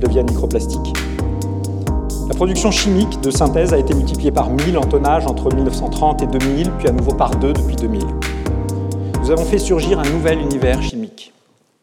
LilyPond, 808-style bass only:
\new Staff \with { instrumentName = "808-style bass" } { \clef bass \time 4/4 \key c \minor \tempo 4 = 132 c,8 c,2 g,4. | aes,,2~ aes,,16 ees,16. aes,,16. r16 aes,,8. | c,8 c,2 c,4. | f,,2. f,,16 f,,8. |
c,8 c,2 g,4. | aes,,2~ aes,,16 ees,16. aes,,16. r16 aes,,8. | }